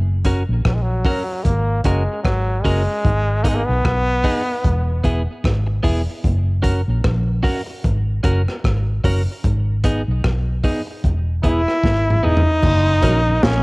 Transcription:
Already playing: F#1
0.25 C#4 F#4 A#4, kick, closed hi-hat
0.49 A#1
0.65 A#1 F#3, kick, cross-stick
0.74 G#3
0.82 F#3
1.05 C#4 F#4 A#4, kick, open hi-hat
1.28 muted clean electric guitar stroke
1.44 G#1 A#3, kick, hi-hat pedal
1.84 F#1 G#3 C#4 F#4 A#4, kick, closed hi-hat
2.23 G#1 F#3, kick, cross-stick
2.62 F#1 G#3 C#4 F#4 A#4, kick, open hi-hat
3.05 G#1, kick, hi-hat pedal
3.43 A#3 B3 D#4 G#4, kick, closed hi-hat
3.48 G#3
3.55 A#3
3.66 B1 B3
3.85 B1, kick, cross-stick
4.24 B3 D#4 G#4, kick, open hi-hat
4.47 muted clean electric guitar stroke
4.64 E1, kick, hi-hat pedal
5.04 E1 B3 E4 G#4, kick, closed hi-hat
5.44 G#1, kick, cross-stick
5.67 muted clean electric guitar stroke
5.83 E1 B3 E4 G#4, kick, open hi-hat
6.24 F#1, kick, hi-hat pedal
6.62 C#4 F#4 A#4, kick, closed hi-hat
6.88 A#1
7.04 A#1, kick, cross-stick
7.43 C#4 F#4 A#4, kick, open hi-hat
7.66 muted clean electric guitar stroke
7.84 G#1, kick, hi-hat pedal
8.23 F#1 C#4 F#4 A#4, kick, closed hi-hat
8.48 cross-stick
8.64 G#1, kick, cross-stick
9.04 F#1 C#4 F#4 A#4, kick, open hi-hat
9.44 G#1, kick, hi-hat pedal
9.84 B3 D#4 G#4, kick, closed hi-hat
10.08 B1
10.24 B1, kick, cross-stick
10.64 B3 D#4 G#4, kick, open hi-hat
10.87 muted clean electric guitar stroke
11.04 E1, kick, hi-hat pedal
11.43 E1 B3 E4 G#4, kick, closed hi-hat
11.68 cross-stick
11.84 G#1, kick, snare
12.10 mid tom
12.23 E1 B3 D#4 E4 G#4
12.37 floor tom
12.63 F#1, kick, crash, low conga
12.86 F#2 C#3
13.01 A#1 F#3 A#3 C#4 F#4 A#4, kick, closed hi-hat, low conga
13.26 F#2 C#3
13.43 A#1 C#4, kick, snare

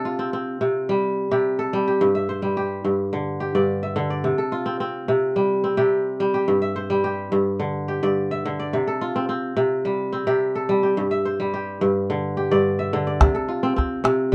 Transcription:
Already playing: C3 G4 A4 D5 E5
0.05 F4
0.19 C4
0.33 C4
0.61 C3
0.89 G3
1.31 C3 G4
1.59 A4
1.73 G3
1.87 G4
2.01 G2
2.15 E5
2.29 C5
2.42 G3
2.57 G4
2.85 G2
3.13 D3
3.40 G4
3.55 G2 D5
3.83 E5
3.96 D3
4.10 D5
4.24 C3
4.38 A4
4.52 F4
4.66 C4
4.80 C4
5.08 C3
5.36 G3
5.64 C4
5.77 C3 G4
6.20 G3
6.34 G4
6.48 G2
6.62 E5
6.76 C5
6.90 G3
7.04 G4
7.32 G2
7.60 D3
7.88 G4
8.03 G2 D5
8.31 E5
8.45 D3
8.60 D5
8.73 C3
8.87 A4
9.01 F4
9.16 C4
9.29 C4
9.57 C3
9.85 G3
10.13 C4
10.27 C3 G4
10.55 A4
10.69 G3
10.83 G4
10.97 G2
11.11 E5
11.25 C5
11.40 G3
11.54 G4
11.81 G2
12.10 D3
12.37 G4
12.51 G2 D5
12.79 E5
12.93 D3
13.07 D5
13.20 C3, calabash thump, calabash click
13.35 A4, calabash click
13.48 F4
13.63 C4
13.76 C4, calabash thump, calabash click
14.04 C3, calabash click

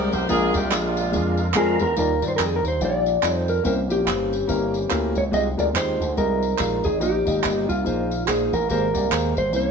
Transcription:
Already playing: G#3 C4 G4 A#4 C5 D5
0.13 B1 C5, tambourine
0.29 A#1 A#2 G#3 D4 F4 G#4 A#4, tambourine
0.54 C2 G4, tambourine
0.71 A#1 G#3 D4 F4 G4, clap, tambourine
0.97 tambourine
1.12 F2 G#3 D4 F4 G#4, tambourine
1.37 F5, tambourine
1.54 F2 G#3 D4 F4 G#4 A#4 G#5 A#5, clap, tambourine
1.79 E2 A#4 A#5, tambourine
1.96 D#2 D#3 F3 G3 D4 D#4 F4 A#4 D5, tambourine
2.21 G2 G3 D#4 F4 D5, tambourine
2.28 C5
2.36 F2 G3 D#4 F4 A#4 D5, clap, tambourine
2.46 G#4
2.56 A#4
2.64 D#2 C5, tambourine
2.80 A#1 G3 D#4 F4 D5, tambourine
2.85 D5
3.06 tambourine
3.22 F2 G3 D#4 F4 D#5, clap, tambourine
3.36 C5
3.48 A#4, tambourine
3.63 C2 C3 E3 A#3 C4 C#4 E4 A#4 C5, tambourine
3.89 A#1 A#3 C#4 E4 G4, tambourine
4.05 G1 A#3 C#4 E4 C5, clap, tambourine
4.33 tambourine
4.47 G1 A#3 C#4 E4 A#4, tambourine
4.74 tambourine
4.89 D2 A#3 C#4 E4 A#4, clap, tambourine
5.15 C#2 C#5, tambourine
5.31 C2 C3 F3 G3 G#3 D#4 F4 G4 D#5, tambourine
5.57 D2 G#3 F4 G4 A#4 D5, tambourine
5.74 D#2 G#3 F4 G4 C5 D#5, clap, tambourine
6.00 D2, tambourine
6.17 C2 G#3 F4 G4 A#4 D#5, tambourine
6.42 tambourine
6.58 A#1 G#3 F4 G4 F5, clap, tambourine
6.84 G#1 G#4, tambourine
7.00 A#1 A#2 D#3 A#3 D#4 G4 D#5, tambourine
7.25 G#1 A#3 D#4 G4 D#5, tambourine
7.43 G1 A#3 D#4 G4 D#5, clap, tambourine
7.69 C2 F4, tambourine
7.84 A#1 A#2 G#3 A#3 D#4 G#4 C5, tambourine
8.11 tambourine
8.26 A#1 A#3 D#4 G#4 C5, clap, tambourine
8.53 A1 A#4, tambourine
8.69 G#1 G#2 A#3 G4 G#4 A#4 C5, tambourine
8.93 C2 A#3 G4 G#4 D5, tambourine
9.10 D#2 A#3 G4 G#4 C5, clap, tambourine
9.37 G1 C5, tambourine
9.53 C2 C3 A#3 C#4 E4 C5 C#5, tambourine

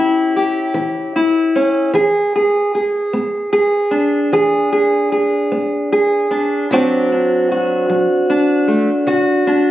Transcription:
Already playing: A2 C#4 E4 G4
0.36 G4
0.74 E3
1.16 E4
1.56 C#4
1.94 E3 G#4
2.36 G#4
2.75 G#4
3.13 B3
3.53 G#4
3.91 D4
4.33 E3 G#4
4.73 G#4
5.12 G#4
5.52 B3
5.92 G#4
6.31 D4
6.71 D3 F#3 C4 D4 F#4
7.12 D4
7.51 F#4
7.90 F#3
8.30 D4
8.68 A3
9.07 D3 F#4
9.47 D4

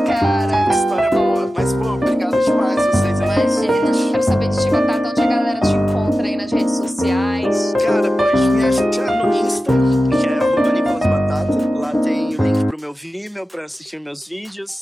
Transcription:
0.08 F5
0.21 G2 G5
0.53 G#5
0.66 G3 B3 F4 G5
0.98 E5
1.12 G3 B3 F4
1.16 F5
1.57 C2 A#4
2.02 A#3 C4 D4 D#4 D5
2.33 C5
2.47 A#3 C4 D4 D#4
2.77 D5
2.93 G1
3.23 D#5
3.36 A#3 C4 D4 D#4 C5
3.57 A4
3.69 A#4
3.82 A#3 C4 D4 D#4
4.15 C5
4.27 G1
4.58 C5
4.71 A#3 C4 D4 D#4 D5
5.17 A#3 C4 D4 D#4 F5
5.62 G1 G2 D#5
6.07 A#3 C4 D4 D#4
6.52 A#3 C4 D4 D#4
6.98 F2 A#4
7.43 G#3 D#4 F4 G4 D5
7.75 C5
7.88 G#3 D#4 F4 G4
8.19 D5
8.33 C2 C3
8.63 C5
8.78 G#3 D#4 F4 G4 D#5
9.08 F5
9.23 G#3 D#4 F4 G4
9.68 C2 C3 A#4
10.12 A#3 C4 D4 D#4 D5
10.41 C5
10.57 A#3 C4 D4 D#4 D5
10.86 F5
11.01 G1 D#5
11.48 A#3 C4 D4 D#4
11.93 A#3 C4 D4 D#4
12.39 G#2 C4 C5

